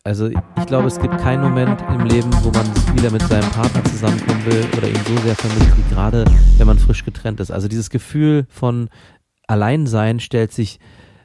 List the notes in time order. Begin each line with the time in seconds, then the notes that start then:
0.35 F2 F3 F4
0.57 F3
0.79 G#3
1.01 F2
1.12 F3
1.23 F2
1.44 F3
1.66 G#3
1.88 F2
2.00 F3
2.10 F2, snare, closed hi-hat, riser, shaker
2.21 closed hi-hat
2.32 F1 F3, open hi-hat, shaker
2.43 D#1, closed hi-hat
2.54 G#3, snare, closed hi-hat, shaker
2.65 closed hi-hat
2.76 F1 F2, snare, open hi-hat, shaker
2.87 F1 F3, closed hi-hat
2.98 F2, snare, closed hi-hat, shaker
3.09 closed hi-hat
3.20 F1 F3, open hi-hat, shaker
3.31 F1, snare, closed hi-hat
3.41 G#3, snare, closed hi-hat, shaker
3.53 snare, closed hi-hat
3.63 F1 F2, snare, open hi-hat, shaker
3.75 F1 F3, closed hi-hat
3.85 F2, kick, snare, closed hi-hat, shaker
3.97 closed hi-hat
4.07 F1 F3, snare, open hi-hat, shaker
4.19 D#1, closed hi-hat
4.29 G#3, kick, snare, closed hi-hat, shaker
4.40 snare, closed hi-hat
4.51 F1 F2, snare, open hi-hat, shaker
4.62 F1 F3, closed hi-hat
4.73 F2, kick, snare, closed hi-hat, shaker
4.84 snare, closed hi-hat
4.94 F1 F3, snare, open hi-hat, shaker
5.06 F1, snare, closed hi-hat
5.16 G#3, kick, snare, closed hi-hat, shaker
5.28 snare, closed hi-hat
5.39 F1 F2, snare, open hi-hat, shaker
5.50 F1 F3, snare, closed hi-hat
5.61 F1 F2, kick, snare, impact
6.26 F1 F2, kick, crash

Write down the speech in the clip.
Also ich glaube, es gibt keinen Moment im Leben, wo man wieder mit seinem Partner zusammenkommen will oder ihn so sehr vermisst, wie gerade, wenn man frisch getrennt ist. Also dieses Gefühl von Alleinsein stellt sich